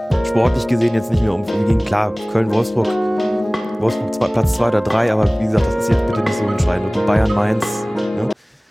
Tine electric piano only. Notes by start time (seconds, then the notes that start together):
Already playing: A3 F4 C5 C#5 F5 G5
0.00 D#5
0.10 A#3 F4 G#4 C5 C#5
0.43 A#3 F4 G#4 C5 D#5
1.47 G#3 D#4 F4 A#4 C5
2.48 G#3 D#4 F4 A#4 C5
2.82 G#3 D#4 F#4 A4 C5
3.17 G#3 A3 D#4 F#4 D#5
3.86 A3 C#4 F4 C5 D#5
4.56 A5
4.89 G5
5.10 F5
5.22 A3 F4 C5 C#5 D#5
5.57 A#3 F4 G#4 C5 C#5
5.91 A#3 F4 G#4 C5 D#5
6.95 G#3 D#4 F4 A#4 C5
7.95 G#3 D#4 F4 A#4 C5
8.29 G#3 D#4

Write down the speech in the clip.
sportlich gesehen jetzt nicht mehr um, wir gingen klar, Köln-Wolfsburg, Wolfsburg zwei, Platz zwei oder drei, aber wie gesagt, das ist jetzt bitte nicht so entscheidend. Und Bayern-Mainz, ne?